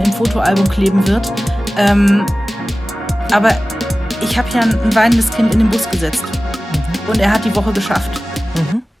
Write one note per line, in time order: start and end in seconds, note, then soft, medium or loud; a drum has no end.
0.00 2.65 A#2 medium
0.00 2.65 G#3 medium
0.00 0.23 A#3 loud
0.00 2.65 C4 medium
0.00 2.65 C#4 medium
0.00 0.23 A#4 loud
0.00 0.23 C5 medium
0.00 0.23 C#5 medium
0.00 0.16 F5 loud
0.00 0.23 G#5 loud
0.05 snare soft
0.05 closed hi-hat medium
0.24 0.43 C#3 medium
0.24 0.43 G#3 medium
0.24 0.43 A#3 medium
0.24 0.54 A#3 medium
0.24 0.44 C4 medium
0.24 0.44 F4 medium
0.24 0.54 A#4 medium
0.24 0.54 C5 medium
0.24 0.54 C#5 medium
0.24 0.35 D#5 medium
0.24 0.54 G#5 loud
0.24 kick medium
0.24 snare soft
0.24 closed hi-hat medium
0.45 0.63 C#3 medium
0.45 0.63 G#3 medium
0.45 0.64 A#3 medium
0.45 0.64 C4 medium
0.45 0.64 F4 medium
0.45 closed hi-hat medium
0.56 0.73 A#3 medium
0.56 0.73 A#4 medium
0.56 0.73 C5 medium
0.56 0.65 C#5 medium
0.56 0.73 C#5 medium
0.56 0.73 G#5 loud
0.56 snare soft
0.65 0.76 C#3 medium
0.65 0.77 G#3 medium
0.65 0.77 A#3 medium
0.65 0.77 C4 medium
0.65 0.77 F4 loud
0.65 kick medium
0.65 closed hi-hat medium
0.77 1.04 A#3 medium
0.77 1.04 A#4 medium
0.77 1.04 C5 medium
0.77 1.04 C#5 medium
0.77 1.04 G#5 medium
0.86 closed hi-hat medium
0.96 1.24 C#3 medium
0.96 1.24 G#3 medium
0.96 1.24 A#3 medium
0.96 1.25 C4 medium
0.96 1.25 F4 loud
1.06 1.35 A#3 medium
1.06 1.35 A#4 medium
1.06 1.35 C5 medium
1.06 1.35 C#5 medium
1.06 1.35 G#5 medium
1.06 kick medium
1.06 snare medium
1.06 closed hi-hat medium
1.17 1.26 F5 medium
1.26 1.55 C#3 medium
1.26 1.55 G#3 medium
1.26 1.55 A#3 medium
1.26 1.55 C4 medium
1.26 1.56 F4 medium
1.26 closed hi-hat medium
1.37 1.51 A#3 medium
1.37 1.51 A#4 medium
1.37 1.51 C5 medium
1.37 1.51 C#5 medium
1.37 1.51 G#5 medium
1.37 snare soft
1.47 1.57 F5 medium
1.47 kick loud
1.47 closed hi-hat medium
1.57 1.63 C#3 medium
1.57 1.64 G#3 medium
1.57 1.85 A#3 loud
1.57 1.64 A#3 medium
1.57 1.64 C4 medium
1.57 1.64 F4 loud
1.57 1.85 A#4 loud
1.57 1.85 C5 medium
1.57 1.85 C#5 loud
1.57 1.85 G#5 loud
1.67 snare soft
1.67 closed hi-hat medium
1.86 2.05 C#3 medium
1.86 2.05 G#3 medium
1.86 2.05 A#3 medium
1.86 2.16 A#3 medium
1.86 2.06 C4 medium
1.86 2.06 F4 medium
1.86 2.16 A#4 medium
1.86 2.16 C5 medium
1.86 2.16 C#5 medium
1.86 2.16 G#5 loud
1.86 kick medium
1.86 snare medium
1.86 closed hi-hat medium
2.07 2.25 C#3 medium
2.07 2.26 G#3 medium
2.07 2.26 A#3 medium
2.07 2.26 C4 medium
2.07 2.26 F4 medium
2.07 closed hi-hat medium
2.18 2.36 A#3 medium
2.18 2.36 A#4 medium
2.18 2.36 C5 medium
2.18 2.35 C#5 medium
2.18 2.36 G#5 loud
2.18 2.59 A#5 loud
2.27 2.39 C#3 medium
2.27 2.39 G#3 medium
2.27 2.39 A#3 medium
2.27 2.39 C4 medium
2.27 2.40 F4 medium
2.27 kick loud
2.27 closed hi-hat medium
2.39 2.66 A#3 medium
2.39 2.66 A#4 medium
2.39 2.66 C5 medium
2.39 2.66 C#5 medium
2.39 2.66 G#5 loud
2.48 snare medium
2.48 closed hi-hat medium
2.58 2.86 D#3 loud
2.58 2.86 F#3 medium
2.58 2.86 A#3 medium
2.58 2.87 C#4 medium
2.58 2.87 F4 loud
2.68 5.70 D#2 medium
2.68 5.69 C#3 medium
2.68 5.69 F#3 medium
2.68 2.97 D#4 medium
2.68 2.97 A#4 medium
2.68 2.97 C#5 medium
2.68 2.97 F5 medium
2.68 2.97 F#5 medium
2.68 kick medium
2.68 snare medium
2.68 closed hi-hat medium
2.88 3.17 D#3 medium
2.88 3.17 F#3 medium
2.88 3.17 A#3 medium
2.88 3.17 C#4 medium
2.88 3.18 F4 medium
2.88 closed hi-hat medium
3.00 3.13 D#4 medium
3.00 3.13 A#4 medium
3.00 3.13 C#5 medium
3.00 3.13 F5 medium
3.00 3.13 F#5 medium
3.09 3.40 F5 medium
3.09 kick loud
3.09 closed hi-hat medium
3.19 3.25 D#3 medium
3.19 3.26 F#3 medium
3.19 3.26 A#3 medium
3.19 3.26 C#4 medium
3.19 3.47 D#4 loud
3.19 3.26 F4 loud
3.19 3.47 A#4 loud
3.19 3.47 C#5 medium
3.19 3.47 F5 medium
3.19 3.47 F#5 loud
3.29 snare medium
3.29 closed hi-hat medium
3.49 3.67 D#3 medium
3.49 3.67 F#3 medium
3.49 3.68 A#3 medium
3.49 3.68 C#4 medium
3.49 3.78 D#4 medium
3.49 3.68 F4 medium
3.49 3.78 A#4 medium
3.49 3.78 C#5 medium
3.49 3.60 D#5 loud
3.49 3.78 F5 medium
3.49 3.78 F#5 loud
3.49 kick loud
3.49 snare medium
3.49 closed hi-hat medium
3.69 3.87 D#3 medium
3.69 3.88 F#3 medium
3.69 3.88 A#3 medium
3.69 3.88 C#4 medium
3.69 3.88 F4 medium
3.69 closed hi-hat medium
3.81 3.98 D#4 medium
3.81 3.98 A#4 medium
3.81 3.98 C#5 medium
3.81 3.90 C#5 medium
3.81 3.98 F5 medium
3.81 3.98 F#5 loud
3.81 snare medium
3.89 4.01 D#3 medium
3.89 4.01 F#3 medium
3.89 4.01 A#3 medium
3.89 4.01 C#4 medium
3.89 4.02 F4 loud
3.89 kick medium
3.89 closed hi-hat medium
4.01 4.28 D#4 medium
4.01 4.28 A#4 medium
4.01 4.28 C#5 medium
4.01 4.28 F5 medium
4.01 4.28 F#5 loud
4.11 4.42 D#5 medium
4.11 snare medium
4.11 closed hi-hat medium
4.20 4.48 D#3 loud
4.20 4.48 F#3 medium
4.20 4.49 A#3 medium
4.20 4.49 C#4 medium
4.20 4.49 F4 loud
4.31 4.59 D#4 medium
4.31 4.59 A#4 medium
4.31 4.59 C#5 medium
4.31 4.59 F5 medium
4.31 4.59 F#5 medium
4.31 kick medium
4.31 snare medium
4.31 closed hi-hat medium
4.50 4.79 D#3 medium
4.50 4.79 F#3 medium
4.50 4.79 A#3 medium
4.50 4.80 C#4 medium
4.50 4.80 F4 medium
4.50 closed hi-hat medium
4.62 4.75 D#4 medium
4.62 4.75 A#4 medium
4.62 4.75 C#5 medium
4.62 4.75 F5 medium
4.62 4.75 F#5 medium
4.62 snare medium
4.71 4.81 C#5 loud
4.71 kick loud
4.71 closed hi-hat medium
4.81 4.88 D#3 medium
4.81 4.88 F#3 medium
4.81 4.88 A#3 medium
4.81 4.88 C#4 medium
4.81 5.10 D#4 loud
4.81 4.89 F4 loud
4.81 5.10 A#4 loud
4.81 5.10 C#5 loud
4.81 5.10 F5 loud
4.81 5.10 F#5 loud
4.92 snare medium
4.92 closed hi-hat medium
5.11 5.29 D#3 medium
5.11 5.29 F#3 medium
5.11 5.30 A#3 medium
5.11 5.30 C#4 medium
5.11 5.40 D#4 medium
5.11 5.30 F4 medium
5.11 5.40 A#4 medium
5.11 5.40 C#5 medium
5.11 5.40 F5 medium
5.11 5.40 F#5 loud
5.11 kick loud
5.11 snare medium
5.11 closed hi-hat medium
5.32 5.42 D#5 medium
5.32 closed hi-hat medium
5.43 5.60 D#4 medium
5.43 5.60 A#4 medium
5.43 5.60 C#5 medium
5.43 5.60 F5 medium
5.43 5.60 F#5 loud
5.50 5.92 F#3 medium
5.50 5.92 G#3 medium
5.50 5.93 A#3 medium
5.50 5.93 C#4 medium
5.50 kick loud
5.50 closed hi-hat medium
5.54 5.94 F4 loud
5.63 5.91 F#4 medium
5.63 5.91 C#5 medium
5.63 5.91 F5 medium
5.63 5.91 G#5 medium
5.63 5.91 A#5 loud
5.73 8.72 F#2 medium
5.73 8.72 F3 medium
5.73 8.72 A#3 medium
5.73 5.81 C#5 medium
5.73 snare medium
5.73 closed hi-hat medium
5.83 5.90 F5 medium
5.93 6.21 F#4 medium
5.93 6.21 C#5 medium
5.93 6.00 F5 medium
5.93 6.21 F5 medium
5.93 6.21 G#5 medium
5.93 6.21 A#5 medium
5.93 kick loud
5.93 snare medium
5.93 closed hi-hat medium
5.93 riser medium
6.12 6.41 F#3 medium
6.12 6.41 G#3 medium
6.12 6.42 A#3 medium
6.12 6.42 C#4 medium
6.12 6.42 F4 medium
6.12 snare medium
6.12 closed hi-hat medium
6.24 6.37 F#4 medium
6.24 6.37 C#5 medium
6.24 6.37 F5 medium
6.24 6.37 G#5 medium
6.24 6.37 A#5 medium
6.24 high woodblock medium
6.33 6.64 F5 medium
6.33 kick loud
6.33 snare medium
6.33 closed hi-hat medium
6.43 6.50 F#3 medium
6.43 6.50 G#3 medium
6.43 6.50 A#3 medium
6.43 6.51 C#4 medium
6.43 6.51 F4 medium
6.43 6.72 F#4 loud
6.43 6.72 C#5 medium
6.43 6.72 F5 medium
6.43 6.72 G#5 medium
6.43 6.72 A#5 loud
6.54 snare medium
6.54 closed hi-hat medium
6.54 high woodblock medium
6.74 7.02 F#4 medium
6.74 7.02 C#5 medium
6.74 7.02 F5 medium
6.74 6.81 F5 medium
6.74 7.02 G#5 medium
6.74 7.02 A#5 medium
6.74 kick loud
6.74 snare medium
6.74 closed hi-hat medium
6.93 7.22 F#3 medium
6.93 7.22 G#3 medium
6.93 7.23 A#3 medium
6.93 7.23 C#4 medium
6.93 7.23 F4 medium
6.93 snare medium
6.93 closed hi-hat medium
7.05 7.19 F#4 medium
7.05 7.18 C#5 medium
7.05 7.18 F5 medium
7.05 7.19 G#5 medium
7.05 7.18 A#5 medium
7.14 7.46 F5 medium
7.14 kick loud
7.14 snare medium
7.14 closed hi-hat medium
7.24 7.31 F#3 medium
7.24 7.31 G#3 medium
7.24 7.31 A#3 medium
7.24 7.32 C#4 medium
7.24 7.32 F4 medium
7.24 7.53 F#4 medium
7.24 7.53 C#5 medium
7.24 7.53 F5 medium
7.24 7.53 G#5 medium
7.24 7.53 A#5 loud
7.35 snare medium
7.35 closed hi-hat medium
7.55 7.83 F#4 medium
7.55 7.84 C#5 medium
7.55 7.83 F5 medium
7.55 7.62 F5 medium
7.55 7.83 G#5 medium
7.55 7.83 A#5 medium
7.55 kick loud
7.55 snare medium
7.55 closed hi-hat medium
7.74 8.03 F#3 medium
7.74 8.04 G#3 medium
7.74 8.04 A#3 medium
7.74 8.04 C#4 medium
7.74 8.04 F4 medium
7.74 snare medium
7.74 closed hi-hat medium
7.86 8.00 F#4 medium
7.86 8.00 C#5 medium
7.86 8.00 F5 medium
7.86 8.00 G#5 medium
7.86 8.00 A#5 medium
7.86 high woodblock medium
7.96 8.27 F5 medium
7.96 kick loud
7.96 snare medium
7.96 closed hi-hat medium
8.05 8.12 F#3 medium
8.05 8.12 G#3 medium
8.05 8.13 A#3 medium
8.05 8.13 C#4 medium
8.05 8.13 F4 loud
8.05 8.34 F#4 loud
8.05 8.34 C#5 medium
8.05 8.34 F5 medium
8.05 8.34 G#5 medium
8.05 8.34 A#5 loud
8.16 snare medium
8.16 closed hi-hat medium
8.16 high woodblock medium
8.36 8.65 F#4 medium
8.36 8.65 C#5 medium
8.36 8.65 F5 medium
8.36 8.43 F5 medium
8.36 8.65 G#5 medium
8.36 8.65 A#5 medium
8.36 kick loud
8.36 snare medium
8.36 closed hi-hat medium
8.55 8.72 F#3 medium
8.55 8.72 G#3 medium
8.55 8.72 A#3 medium
8.55 8.72 C#4 medium
8.55 8.72 F4 medium
8.55 snare medium
8.55 closed hi-hat medium
8.67 8.72 F#4 medium
8.67 8.72 C#5 medium
8.67 8.72 F5 medium
8.67 8.72 G#5 medium
8.67 8.72 A#5 medium